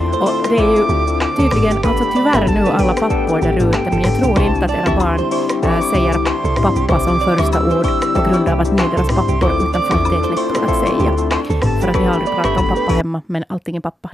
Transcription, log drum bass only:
0.00 0.15 E2 loud
0.89 1.27 D2 medium
1.39 1.49 D2 medium
1.52 2.13 G1 loud
2.34 2.67 G1 loud
3.42 3.79 A1 loud
3.92 4.15 G1 medium
4.23 4.33 B1 medium
4.37 4.74 C2 loud
4.87 5.20 D2 loud
5.94 6.32 C2 medium
6.44 6.68 C2 loud
6.76 6.86 B1 medium
6.89 7.27 C2 loud
7.39 7.73 D2 medium
8.47 8.85 C2 medium
8.97 9.21 C2 medium
9.29 9.43 C2 medium
9.42 9.79 D2 loud
9.92 10.25 E2 medium
11.00 11.37 D2 medium
11.50 11.60 D2 loud
11.63 12.24 G1 loud
12.44 12.78 G1 medium

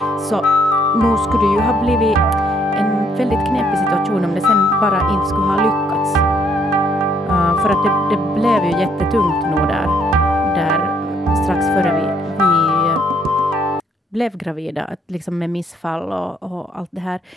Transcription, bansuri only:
0.00 0.14 C6 medium
0.43 0.73 E6 medium
0.72 1.01 D6 medium
1.00 1.27 C6 medium
1.27 1.58 C6 medium
1.56 1.84 A5 medium
1.85 2.16 A5 medium
2.14 2.25 G5 medium
2.23 2.31 E5 medium
2.29 3.01 G5 medium
3.30 3.60 A5 medium
3.58 4.16 G5 medium
4.45 4.74 E6 loud
4.73 5.03 D6 medium
5.01 5.30 C6 medium
5.30 5.61 C6 medium
5.59 5.87 A5 medium
5.88 6.18 A5 medium
6.16 7.01 G5 medium
7.29 7.59 D6 medium
7.58 8.15 C6 medium
8.44 8.59 C6 loud
8.58 8.71 A5 medium
8.72 8.85 G5 medium
9.15 9.31 C6 medium
9.29 9.43 A5 medium
9.43 9.56 G5 medium
9.86 10.02 C6 medium
10.01 10.14 A5 medium
10.15 10.95 G5 medium
11.26 11.56 A5 medium
11.55 11.92 G5 medium
11.92 12.11 E5 medium
12.40 12.70 E6 medium
12.68 12.98 D6 medium
12.97 13.24 C6 medium
13.24 13.54 C6 medium
13.53 13.80 A5 medium

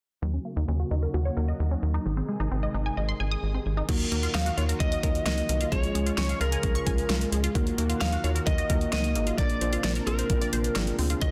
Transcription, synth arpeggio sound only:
0.22 0.28 F#3 medium
0.34 0.40 C#4 medium
0.45 0.51 A#3 medium
0.57 0.62 D#4 medium
0.68 0.74 C#4 medium
0.80 0.85 F#4 medium
0.91 0.97 D#4 medium
1.03 1.08 A#4 medium
1.14 1.20 F#4 medium
1.25 1.31 C#5 loud
1.37 1.43 A#4 medium
1.48 1.54 D#5 medium
1.71 1.77 C#4 medium
1.94 2.00 D#4 medium
2.06 2.11 D#3 medium
2.17 2.23 C4 medium
2.29 2.34 G#3 medium
2.40 2.46 D#4 medium
2.52 2.57 C4 medium
2.63 2.69 D#5 medium
2.74 2.80 D#4 medium
2.86 2.92 G#5 medium
2.97 3.03 D#5 medium
3.09 3.14 C6 loud
3.20 3.26 G#5 medium
3.31 3.37 D#6 medium
3.54 3.60 C4 medium
3.77 3.83 D#4 loud
3.89 3.95 F#3 medium
4.12 4.17 A#3 medium
4.23 4.29 F4 loud
4.35 4.40 D#4 medium
4.46 4.52 F#4 medium
4.57 4.63 F4 loud
4.69 4.75 A#4 medium
4.92 4.98 D#5 loud
5.03 5.09 A#4 medium
5.26 5.32 F#3 medium
5.49 5.55 A#3 medium
5.61 5.66 F4 loud
5.72 5.78 F3 medium
5.95 6.01 G#3 medium
6.06 6.12 F4 medium
6.18 6.24 C#4 medium
6.29 6.35 F5 medium
6.41 6.47 F4 medium
6.52 6.58 G#5 medium
6.75 6.81 C#6 loud
6.86 6.92 G#5 medium
7.09 7.15 F3 medium
7.32 7.38 G#3 medium
7.44 7.50 F4 loud
7.55 7.61 F#3 medium
7.78 7.84 A#3 medium
7.90 7.95 F4 loud
8.01 8.07 D#4 medium
8.12 8.18 F#4 medium
8.24 8.30 F4 medium
8.35 8.41 A#4 medium
8.58 8.64 D#5 loud
8.70 8.76 A#4 medium
8.93 8.99 F#3 medium
9.16 9.21 A#3 medium
9.27 9.33 F4 loud
9.38 9.44 A#3 medium
9.62 9.67 C4 medium
9.73 9.79 F4 loud
9.84 9.90 D4 medium
9.96 10.02 A#4 medium
10.07 10.13 F4 loud
10.19 10.24 C5 medium
10.41 10.47 D5 loud
10.53 10.59 C5 medium
10.76 10.82 A#3 medium
10.99 11.05 C4 medium
11.10 11.16 F4 medium
11.22 11.27 F#3 medium

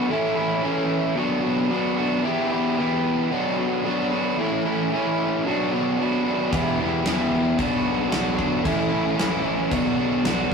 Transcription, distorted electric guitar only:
0.00 0.11 B3 medium
0.09 0.64 A2 medium
0.09 0.60 E3 medium
0.09 0.38 A3 medium
0.09 0.37 C#4 loud
0.09 0.35 E4 loud
0.36 0.62 A3 medium
0.36 0.63 C#4 medium
0.36 0.64 E4 medium
0.62 1.15 E3 medium
0.62 1.16 A3 medium
0.62 1.16 C#4 medium
0.62 1.17 E4 medium
1.15 1.70 B2 medium
1.15 1.69 F#3 loud
1.15 1.45 B3 loud
1.15 1.43 D4 loud
1.15 1.41 F#4 loud
1.43 1.71 B3 medium
1.43 1.71 D4 medium
1.43 1.72 F#4 medium
1.70 2.22 F#3 medium
1.70 1.99 B3 medium
1.70 1.97 D4 medium
1.70 1.95 F#4 medium
1.97 2.24 B3 medium
1.97 2.23 D4 medium
1.97 2.22 F#4 medium
2.23 2.77 E3 medium
2.23 2.53 B3 medium
2.23 2.51 E4 loud
2.23 2.49 G4 loud
2.50 2.78 B3 medium
2.50 2.78 E4 medium
2.50 2.79 G4 medium
2.78 3.30 E3 medium
2.78 3.32 B3 medium
2.78 3.30 E4 medium
2.78 3.31 G4 medium
3.31 3.85 B2 medium
3.31 3.83 F#3 loud
3.31 3.60 B3 loud
3.31 3.59 D4 loud
3.31 3.57 F#4 loud
3.58 3.86 B3 medium
3.58 3.86 D4 medium
3.58 3.87 F#4 medium
3.84 4.36 F#3 medium
3.84 4.14 B3 medium
3.84 4.12 D4 medium
3.84 4.10 F#4 medium
4.11 4.38 B3 medium
4.11 4.37 D4 medium
4.11 4.37 F#4 medium
4.37 4.91 A2 medium
4.37 4.90 E3 medium
4.37 4.67 A3 loud
4.37 4.65 C#4 loud
4.37 4.64 E4 loud
4.65 4.91 A3 medium
4.65 4.93 C#4 medium
4.65 4.93 E4 medium
4.91 5.43 E3 medium
4.91 5.44 A3 medium
4.91 5.44 C#4 medium
4.91 5.45 E4 medium
5.45 5.98 B2 medium
5.45 5.97 F#3 loud
5.45 5.75 B3 medium
5.45 5.73 D4 loud
5.45 5.70 F#4 loud
5.71 5.99 B3 medium
5.71 5.99 D4 medium
5.71 6.00 F#4 medium
5.98 6.50 F#3 medium
5.98 6.27 B3 medium
5.98 6.25 D4 medium
5.98 6.23 F#4 medium
6.24 6.51 B3 medium
6.24 6.51 D4 medium
6.24 6.49 F#4 medium
6.51 7.02 E3 medium
6.51 6.81 B3 loud
6.51 6.79 E4 medium
6.51 6.77 G4 loud
6.78 7.05 B3 medium
6.78 7.04 E4 medium
6.78 7.06 G4 medium
7.03 7.56 E3 medium
7.03 7.59 B3 medium
7.03 7.57 E4 medium
7.03 7.58 G4 medium
7.57 8.11 B2 medium
7.57 8.08 F#3 medium
7.57 7.86 B3 loud
7.57 7.84 D4 loud
7.57 7.82 F#4 medium
7.83 8.10 B3 medium
7.83 8.10 D4 medium
7.83 8.10 F#4 medium
8.09 8.62 F#3 medium
8.09 8.39 B3 medium
8.09 8.37 D4 medium
8.09 8.35 F#4 medium
8.36 8.64 B3 medium
8.36 8.63 D4 medium
8.36 8.62 F#4 medium
8.63 9.17 A2 loud
8.63 9.16 E3 medium
8.63 8.92 A3 loud
8.63 8.91 C#4 loud
8.63 8.89 E4 loud
8.90 9.17 A3 medium
8.90 9.18 C#4 medium
8.90 9.19 E4 medium
9.17 9.69 E3 medium
9.17 9.70 A3 medium
9.17 9.70 C#4 medium
9.17 9.71 E4 medium
9.70 10.24 B2 loud
9.70 10.23 F#3 medium
9.70 10.00 B3 loud
9.70 9.97 D4 loud
9.70 9.96 F#4 loud
9.97 10.25 B3 medium
9.97 10.25 D4 medium
9.97 10.26 F#4 medium
10.24 10.54 F#3 medium
10.24 10.54 B3 medium
10.24 10.52 D4 medium
10.24 10.51 F#4 loud

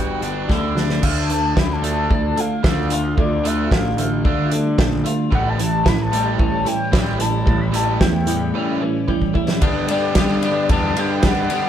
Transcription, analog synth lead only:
0.00 0.73 G5 medium
1.03 1.16 F5 loud
1.18 1.30 A5 medium
1.33 1.60 A5 loud
1.58 1.74 B5 loud
1.73 1.85 A5 medium
1.87 2.11 A5 loud
2.14 2.41 A5 loud
2.40 2.92 F5 medium
2.92 3.17 F5 medium
3.20 3.32 D5 medium
3.33 3.48 D5 medium
3.47 3.73 E5 medium
3.74 4.49 F5 medium
5.35 5.51 F#5 medium
5.49 5.61 A5 medium
5.63 5.90 A5 loud
5.88 6.03 B5 loud
6.02 6.13 A5 medium
6.14 6.38 A5 loud
6.40 6.69 A5 loud
6.67 7.23 G5 medium
7.21 7.48 A5 medium
7.48 7.62 A5 medium
7.61 7.77 B5 loud
7.75 8.01 A5 medium
8.01 8.78 G5 medium
9.90 10.15 D5 medium
10.17 10.66 D5 medium
10.71 11.01 A5 loud
11.00 11.29 G5 loud
11.28 11.69 F#5 loud

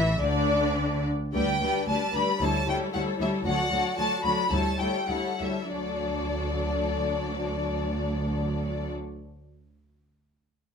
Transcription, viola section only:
0.20 1.04 D4 medium
1.34 1.61 G3 soft
1.34 1.61 D4 soft
1.62 1.87 G3 soft
1.62 1.88 D4 soft
1.89 2.13 G3 soft
1.89 2.13 D4 soft
2.14 2.39 G3 soft
2.14 2.40 D4 soft
2.40 2.67 G3 soft
2.40 2.67 E4 soft
2.68 2.93 G3 soft
2.68 2.92 E4 soft
2.93 3.18 G3 soft
2.93 3.18 E4 soft
3.19 3.45 G3 soft
3.19 3.45 E4 soft
3.46 3.70 F#3 soft
3.46 3.70 F#4 soft
3.71 3.96 F#3 soft
3.71 3.96 F#4 soft
3.97 4.22 F#3 soft
3.97 4.22 F#4 soft
4.23 4.50 F#3 soft
4.23 4.50 F#4 soft
4.51 4.79 G3 soft
4.51 4.78 E4 soft
4.79 5.07 G3 soft
4.79 5.07 E4 soft
5.08 5.38 G3 soft
5.08 5.39 E4 soft
5.39 5.70 G3 soft
5.39 5.71 E4 soft
5.71 8.90 F#3 soft
5.71 8.90 D4 soft

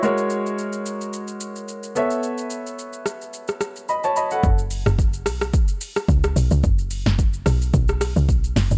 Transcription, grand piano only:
0.00 1.92 G#3 medium
0.00 0.17 E4 medium
0.00 1.92 F#4 medium
0.00 1.92 A#4 medium
0.05 1.93 C#5 medium
1.95 4.12 B3 medium
1.95 3.85 A4 medium
1.95 3.85 C#5 medium
1.95 3.85 E5 medium
3.89 4.03 D#5 medium
3.89 4.03 B5 medium
4.04 4.16 C#5 medium
4.04 4.16 A5 medium
4.16 4.31 D#5 medium
4.16 4.31 B5 medium
4.32 4.58 A4 medium
4.32 4.57 F#5 medium

